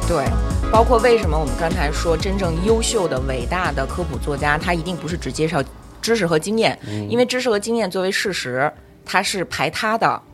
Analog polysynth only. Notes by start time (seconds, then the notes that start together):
0.26 C#4 E4 G#4 B4
0.63 C#4 E4 G#4 B4
1.11 C#4 E4 G#4 E5
1.59 A3 C#4 E4 G#4 B4
1.83 A3 C#4 E4 G#4 B4
2.19 D3 A3 E4 F#4 C#5
2.56 D3 A3 E4 F#4 C#5
3.04 D3 A3 E4 F#4 E5
3.52 A3 D4 E4 F#4 C#5
3.77 A3 D4 E4 F#4 C#5
4.13 C#4 E4 G#4 B4
4.50 C#4 E4 G#4 B4
4.98 C#4 E4 G#4 E5
5.46 A3 C#4 E4 G#4 B4
5.71 A3 C#4 E4 G#4 B4
6.06 D3 A3 E4 F#4 C#5
6.43 D3 A3 E4 F#4 C#5
6.91 D3 A3 E4 F#4 E5
7.27 A3 D4 E4 F#4 C#5
7.40 D3 A3 E4 F#4 C#5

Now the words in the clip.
对啊，包括为什么我们刚才说真正优秀的、伟大的科普作家，他一定不是只介绍知识和经验，嗯。因为知识和经验作为事实，它是排他的。